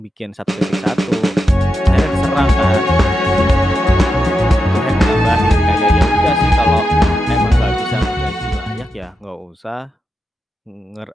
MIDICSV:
0, 0, Header, 1, 6, 480
1, 0, Start_track
1, 0, Tempo, 502092
1, 1418, Time_signature, 4, 2, 24, 8
1, 10625, End_track
2, 0, Start_track
2, 0, Title_t, "Violin section"
2, 0, Program_c, 0, 48
2, 1405, Note_on_c, 0, 61, 75
2, 1414, Note_on_c, 0, 73, 91
2, 4746, Note_off_c, 0, 61, 0
2, 4751, Note_off_c, 0, 73, 0
2, 4793, Note_on_c, 0, 69, 67
2, 4796, Note_on_c, 0, 81, 79
2, 5263, Note_off_c, 0, 69, 0
2, 5264, Note_off_c, 0, 81, 0
2, 5268, Note_on_c, 0, 68, 78
2, 5268, Note_on_c, 0, 80, 92
2, 7149, Note_off_c, 0, 68, 0
2, 7149, Note_off_c, 0, 80, 0
2, 7174, Note_on_c, 0, 78, 91
2, 7176, Note_on_c, 0, 66, 76
2, 9054, Note_off_c, 0, 78, 0
2, 9055, Note_off_c, 0, 66, 0
2, 10625, End_track
3, 0, Start_track
3, 0, Title_t, "String section"
3, 0, Program_c, 1, 48
3, 1431, Note_on_c, 1, 61, 61
3, 1431, Note_on_c, 1, 66, 72
3, 1432, Note_on_c, 1, 54, 63
3, 1434, Note_on_c, 1, 52, 66
3, 1434, Note_on_c, 1, 57, 54
3, 3334, Note_off_c, 1, 61, 0
3, 3354, Note_on_c, 1, 63, 67
3, 5240, Note_off_c, 1, 54, 0
3, 5240, Note_off_c, 1, 66, 0
3, 5241, Note_off_c, 1, 57, 0
3, 5271, Note_on_c, 1, 59, 61
3, 5273, Note_on_c, 1, 56, 68
3, 5273, Note_on_c, 1, 68, 77
3, 7155, Note_off_c, 1, 63, 0
3, 7170, Note_off_c, 1, 56, 0
3, 7171, Note_off_c, 1, 68, 0
3, 7188, Note_on_c, 1, 66, 83
3, 7189, Note_on_c, 1, 54, 57
3, 7189, Note_on_c, 1, 57, 58
3, 9062, Note_off_c, 1, 59, 0
3, 9070, Note_off_c, 1, 52, 0
3, 9080, Note_off_c, 1, 66, 0
3, 9081, Note_off_c, 1, 54, 0
3, 9081, Note_off_c, 1, 57, 0
3, 10625, End_track
4, 0, Start_track
4, 0, Title_t, "Fingered electric bass"
4, 0, Program_c, 2, 33
4, 1421, Note_on_c, 2, 30, 102
4, 1609, Note_off_c, 2, 30, 0
4, 1791, Note_on_c, 2, 42, 90
4, 1879, Note_off_c, 2, 42, 0
4, 2035, Note_on_c, 2, 30, 77
4, 2121, Note_off_c, 2, 30, 0
4, 2282, Note_on_c, 2, 37, 82
4, 2366, Note_off_c, 2, 37, 0
4, 2520, Note_on_c, 2, 42, 97
4, 2605, Note_off_c, 2, 42, 0
4, 2765, Note_on_c, 2, 40, 93
4, 2868, Note_off_c, 2, 40, 0
4, 2868, Note_on_c, 2, 42, 86
4, 2967, Note_off_c, 2, 42, 0
4, 3118, Note_on_c, 2, 30, 74
4, 3213, Note_off_c, 2, 30, 0
4, 3239, Note_on_c, 2, 28, 80
4, 3326, Note_off_c, 2, 28, 0
4, 3346, Note_on_c, 2, 30, 98
4, 3536, Note_off_c, 2, 30, 0
4, 3718, Note_on_c, 2, 42, 83
4, 3806, Note_off_c, 2, 42, 0
4, 3958, Note_on_c, 2, 35, 91
4, 4046, Note_off_c, 2, 35, 0
4, 4202, Note_on_c, 2, 33, 84
4, 4289, Note_off_c, 2, 33, 0
4, 4450, Note_on_c, 2, 42, 89
4, 4534, Note_off_c, 2, 42, 0
4, 4684, Note_on_c, 2, 30, 88
4, 4770, Note_off_c, 2, 30, 0
4, 4925, Note_on_c, 2, 33, 88
4, 5011, Note_off_c, 2, 33, 0
4, 5036, Note_on_c, 2, 28, 78
4, 5134, Note_off_c, 2, 28, 0
4, 5170, Note_on_c, 2, 30, 75
4, 5254, Note_off_c, 2, 30, 0
4, 5271, Note_on_c, 2, 28, 92
4, 5460, Note_off_c, 2, 28, 0
4, 5644, Note_on_c, 2, 40, 94
4, 5731, Note_off_c, 2, 40, 0
4, 5883, Note_on_c, 2, 28, 85
4, 5970, Note_off_c, 2, 28, 0
4, 6123, Note_on_c, 2, 35, 92
4, 6210, Note_off_c, 2, 35, 0
4, 6371, Note_on_c, 2, 40, 95
4, 6455, Note_off_c, 2, 40, 0
4, 6608, Note_on_c, 2, 39, 85
4, 6712, Note_off_c, 2, 39, 0
4, 6712, Note_on_c, 2, 40, 90
4, 6811, Note_off_c, 2, 40, 0
4, 6952, Note_on_c, 2, 35, 72
4, 7081, Note_off_c, 2, 35, 0
4, 7081, Note_on_c, 2, 33, 88
4, 7167, Note_off_c, 2, 33, 0
4, 7191, Note_on_c, 2, 35, 107
4, 7378, Note_off_c, 2, 35, 0
4, 7565, Note_on_c, 2, 47, 83
4, 7649, Note_off_c, 2, 47, 0
4, 7808, Note_on_c, 2, 37, 82
4, 7890, Note_off_c, 2, 37, 0
4, 8040, Note_on_c, 2, 35, 73
4, 8125, Note_off_c, 2, 35, 0
4, 8282, Note_on_c, 2, 45, 84
4, 8366, Note_off_c, 2, 45, 0
4, 8393, Note_on_c, 2, 33, 79
4, 8489, Note_off_c, 2, 33, 0
4, 8513, Note_on_c, 2, 35, 82
4, 8600, Note_off_c, 2, 35, 0
4, 8629, Note_on_c, 2, 35, 73
4, 8726, Note_off_c, 2, 35, 0
4, 8749, Note_on_c, 2, 33, 82
4, 8837, Note_off_c, 2, 33, 0
4, 8984, Note_on_c, 2, 37, 87
4, 9073, Note_off_c, 2, 37, 0
4, 10625, End_track
5, 0, Start_track
5, 0, Title_t, "Muted fingered electric bass strokes"
5, 4311, Note_on_c, 9, 29, 46
5, 4406, Note_off_c, 9, 29, 0
5, 10625, End_track
6, 0, Start_track
6, 0, Title_t, "Drums"
6, 459, Note_on_c, 9, 38, 66
6, 555, Note_off_c, 9, 38, 0
6, 586, Note_on_c, 9, 38, 82
6, 682, Note_off_c, 9, 38, 0
6, 695, Note_on_c, 9, 38, 85
6, 791, Note_off_c, 9, 38, 0
6, 824, Note_on_c, 9, 38, 77
6, 920, Note_off_c, 9, 38, 0
6, 939, Note_on_c, 9, 38, 93
6, 1034, Note_off_c, 9, 38, 0
6, 1068, Note_on_c, 9, 38, 84
6, 1163, Note_off_c, 9, 38, 0
6, 1181, Note_on_c, 9, 38, 102
6, 1276, Note_off_c, 9, 38, 0
6, 1308, Note_on_c, 9, 38, 94
6, 1404, Note_off_c, 9, 38, 0
6, 1413, Note_on_c, 9, 42, 74
6, 1416, Note_on_c, 9, 36, 107
6, 1509, Note_off_c, 9, 42, 0
6, 1512, Note_off_c, 9, 36, 0
6, 1537, Note_on_c, 9, 42, 35
6, 1633, Note_off_c, 9, 42, 0
6, 1664, Note_on_c, 9, 42, 66
6, 1759, Note_off_c, 9, 42, 0
6, 1773, Note_on_c, 9, 42, 46
6, 1787, Note_on_c, 9, 36, 83
6, 1868, Note_off_c, 9, 42, 0
6, 1882, Note_off_c, 9, 36, 0
6, 1893, Note_on_c, 9, 36, 101
6, 1898, Note_on_c, 9, 38, 111
6, 1905, Note_on_c, 9, 39, 91
6, 1908, Note_on_c, 9, 63, 73
6, 1989, Note_off_c, 9, 36, 0
6, 1993, Note_off_c, 9, 38, 0
6, 2001, Note_off_c, 9, 39, 0
6, 2003, Note_off_c, 9, 63, 0
6, 2025, Note_on_c, 9, 42, 30
6, 2120, Note_off_c, 9, 42, 0
6, 2134, Note_on_c, 9, 42, 61
6, 2148, Note_on_c, 9, 64, 71
6, 2230, Note_off_c, 9, 42, 0
6, 2244, Note_off_c, 9, 64, 0
6, 2265, Note_on_c, 9, 42, 46
6, 2274, Note_on_c, 9, 64, 77
6, 2361, Note_off_c, 9, 42, 0
6, 2369, Note_off_c, 9, 64, 0
6, 2381, Note_on_c, 9, 36, 111
6, 2383, Note_on_c, 9, 42, 87
6, 2385, Note_on_c, 9, 62, 49
6, 2477, Note_off_c, 9, 36, 0
6, 2478, Note_off_c, 9, 42, 0
6, 2480, Note_off_c, 9, 62, 0
6, 2507, Note_on_c, 9, 42, 37
6, 2603, Note_off_c, 9, 42, 0
6, 2617, Note_on_c, 9, 42, 57
6, 2623, Note_on_c, 9, 62, 52
6, 2713, Note_off_c, 9, 42, 0
6, 2718, Note_off_c, 9, 62, 0
6, 2747, Note_on_c, 9, 42, 45
6, 2843, Note_off_c, 9, 42, 0
6, 2861, Note_on_c, 9, 38, 121
6, 2863, Note_on_c, 9, 63, 76
6, 2864, Note_on_c, 9, 36, 125
6, 2869, Note_on_c, 9, 39, 92
6, 2957, Note_off_c, 9, 38, 0
6, 2959, Note_off_c, 9, 63, 0
6, 2960, Note_off_c, 9, 36, 0
6, 2964, Note_off_c, 9, 39, 0
6, 2983, Note_on_c, 9, 42, 29
6, 3079, Note_off_c, 9, 42, 0
6, 3101, Note_on_c, 9, 46, 55
6, 3197, Note_off_c, 9, 46, 0
6, 3227, Note_on_c, 9, 42, 44
6, 3233, Note_on_c, 9, 63, 83
6, 3323, Note_off_c, 9, 42, 0
6, 3329, Note_off_c, 9, 63, 0
6, 3340, Note_on_c, 9, 42, 83
6, 3342, Note_on_c, 9, 62, 35
6, 3343, Note_on_c, 9, 36, 112
6, 3436, Note_off_c, 9, 42, 0
6, 3438, Note_off_c, 9, 36, 0
6, 3438, Note_off_c, 9, 62, 0
6, 3464, Note_on_c, 9, 42, 31
6, 3559, Note_off_c, 9, 42, 0
6, 3589, Note_on_c, 9, 42, 63
6, 3684, Note_off_c, 9, 42, 0
6, 3697, Note_on_c, 9, 42, 39
6, 3714, Note_on_c, 9, 36, 79
6, 3793, Note_off_c, 9, 42, 0
6, 3809, Note_off_c, 9, 36, 0
6, 3821, Note_on_c, 9, 36, 99
6, 3822, Note_on_c, 9, 38, 107
6, 3830, Note_on_c, 9, 39, 88
6, 3835, Note_on_c, 9, 63, 75
6, 3917, Note_off_c, 9, 36, 0
6, 3918, Note_off_c, 9, 38, 0
6, 3925, Note_off_c, 9, 39, 0
6, 3930, Note_off_c, 9, 63, 0
6, 4058, Note_on_c, 9, 42, 62
6, 4078, Note_on_c, 9, 64, 80
6, 4154, Note_off_c, 9, 42, 0
6, 4173, Note_off_c, 9, 64, 0
6, 4191, Note_on_c, 9, 42, 49
6, 4287, Note_off_c, 9, 42, 0
6, 4311, Note_on_c, 9, 36, 114
6, 4311, Note_on_c, 9, 42, 79
6, 4314, Note_on_c, 9, 62, 52
6, 4406, Note_off_c, 9, 36, 0
6, 4407, Note_off_c, 9, 42, 0
6, 4409, Note_off_c, 9, 62, 0
6, 4543, Note_on_c, 9, 42, 55
6, 4558, Note_on_c, 9, 62, 51
6, 4639, Note_off_c, 9, 42, 0
6, 4653, Note_off_c, 9, 62, 0
6, 4676, Note_on_c, 9, 42, 45
6, 4771, Note_off_c, 9, 42, 0
6, 4786, Note_on_c, 9, 63, 73
6, 4790, Note_on_c, 9, 38, 113
6, 4791, Note_on_c, 9, 36, 110
6, 4797, Note_on_c, 9, 39, 89
6, 4881, Note_off_c, 9, 63, 0
6, 4885, Note_off_c, 9, 38, 0
6, 4887, Note_off_c, 9, 36, 0
6, 4893, Note_off_c, 9, 39, 0
6, 5021, Note_on_c, 9, 46, 57
6, 5116, Note_off_c, 9, 46, 0
6, 5149, Note_on_c, 9, 42, 46
6, 5160, Note_on_c, 9, 63, 81
6, 5245, Note_off_c, 9, 42, 0
6, 5256, Note_off_c, 9, 63, 0
6, 5265, Note_on_c, 9, 42, 88
6, 5269, Note_on_c, 9, 36, 100
6, 5271, Note_on_c, 9, 62, 39
6, 5360, Note_off_c, 9, 42, 0
6, 5364, Note_off_c, 9, 36, 0
6, 5367, Note_off_c, 9, 62, 0
6, 5516, Note_on_c, 9, 42, 61
6, 5612, Note_off_c, 9, 42, 0
6, 5626, Note_on_c, 9, 42, 42
6, 5639, Note_on_c, 9, 36, 70
6, 5721, Note_off_c, 9, 42, 0
6, 5735, Note_off_c, 9, 36, 0
6, 5746, Note_on_c, 9, 36, 107
6, 5753, Note_on_c, 9, 38, 100
6, 5757, Note_on_c, 9, 63, 73
6, 5761, Note_on_c, 9, 39, 77
6, 5842, Note_off_c, 9, 36, 0
6, 5849, Note_off_c, 9, 38, 0
6, 5852, Note_off_c, 9, 63, 0
6, 5856, Note_off_c, 9, 39, 0
6, 5985, Note_on_c, 9, 42, 65
6, 6003, Note_on_c, 9, 64, 87
6, 6081, Note_off_c, 9, 42, 0
6, 6099, Note_off_c, 9, 64, 0
6, 6119, Note_on_c, 9, 42, 47
6, 6127, Note_on_c, 9, 64, 80
6, 6129, Note_on_c, 9, 38, 35
6, 6214, Note_off_c, 9, 42, 0
6, 6223, Note_off_c, 9, 64, 0
6, 6224, Note_off_c, 9, 38, 0
6, 6233, Note_on_c, 9, 36, 114
6, 6238, Note_on_c, 9, 42, 82
6, 6239, Note_on_c, 9, 62, 49
6, 6328, Note_off_c, 9, 36, 0
6, 6334, Note_off_c, 9, 42, 0
6, 6334, Note_off_c, 9, 62, 0
6, 6467, Note_on_c, 9, 42, 57
6, 6480, Note_on_c, 9, 62, 54
6, 6563, Note_off_c, 9, 42, 0
6, 6575, Note_off_c, 9, 62, 0
6, 6595, Note_on_c, 9, 42, 43
6, 6690, Note_off_c, 9, 42, 0
6, 6710, Note_on_c, 9, 36, 116
6, 6710, Note_on_c, 9, 38, 112
6, 6712, Note_on_c, 9, 63, 67
6, 6718, Note_on_c, 9, 39, 95
6, 6806, Note_off_c, 9, 36, 0
6, 6806, Note_off_c, 9, 38, 0
6, 6807, Note_off_c, 9, 63, 0
6, 6814, Note_off_c, 9, 39, 0
6, 6945, Note_on_c, 9, 46, 59
6, 7040, Note_off_c, 9, 46, 0
6, 7071, Note_on_c, 9, 42, 44
6, 7083, Note_on_c, 9, 63, 81
6, 7166, Note_off_c, 9, 42, 0
6, 7179, Note_off_c, 9, 63, 0
6, 7186, Note_on_c, 9, 36, 110
6, 7188, Note_on_c, 9, 42, 81
6, 7195, Note_on_c, 9, 62, 33
6, 7282, Note_off_c, 9, 36, 0
6, 7284, Note_off_c, 9, 42, 0
6, 7290, Note_off_c, 9, 62, 0
6, 7439, Note_on_c, 9, 42, 57
6, 7535, Note_off_c, 9, 42, 0
6, 7544, Note_on_c, 9, 42, 40
6, 7639, Note_off_c, 9, 42, 0
6, 7662, Note_on_c, 9, 36, 98
6, 7670, Note_on_c, 9, 38, 105
6, 7677, Note_on_c, 9, 39, 85
6, 7677, Note_on_c, 9, 63, 75
6, 7758, Note_off_c, 9, 36, 0
6, 7765, Note_off_c, 9, 38, 0
6, 7773, Note_off_c, 9, 39, 0
6, 7773, Note_off_c, 9, 63, 0
6, 7902, Note_on_c, 9, 46, 61
6, 7917, Note_on_c, 9, 64, 78
6, 7997, Note_off_c, 9, 46, 0
6, 8013, Note_off_c, 9, 64, 0
6, 8037, Note_on_c, 9, 42, 51
6, 8046, Note_on_c, 9, 38, 33
6, 8132, Note_off_c, 9, 42, 0
6, 8142, Note_off_c, 9, 38, 0
6, 8148, Note_on_c, 9, 36, 101
6, 8155, Note_on_c, 9, 42, 79
6, 8156, Note_on_c, 9, 62, 50
6, 8244, Note_off_c, 9, 36, 0
6, 8250, Note_off_c, 9, 42, 0
6, 8251, Note_off_c, 9, 62, 0
6, 8278, Note_on_c, 9, 42, 32
6, 8374, Note_off_c, 9, 42, 0
6, 8390, Note_on_c, 9, 42, 58
6, 8394, Note_on_c, 9, 62, 50
6, 8485, Note_off_c, 9, 42, 0
6, 8489, Note_off_c, 9, 62, 0
6, 8519, Note_on_c, 9, 42, 43
6, 8614, Note_off_c, 9, 42, 0
6, 8626, Note_on_c, 9, 36, 109
6, 8626, Note_on_c, 9, 63, 73
6, 8632, Note_on_c, 9, 38, 101
6, 8640, Note_on_c, 9, 39, 88
6, 8722, Note_off_c, 9, 36, 0
6, 8722, Note_off_c, 9, 63, 0
6, 8728, Note_off_c, 9, 38, 0
6, 8735, Note_off_c, 9, 39, 0
6, 8862, Note_on_c, 9, 46, 60
6, 8958, Note_off_c, 9, 46, 0
6, 8990, Note_on_c, 9, 63, 76
6, 8994, Note_on_c, 9, 42, 42
6, 9086, Note_off_c, 9, 63, 0
6, 9090, Note_off_c, 9, 42, 0
6, 10625, End_track
0, 0, End_of_file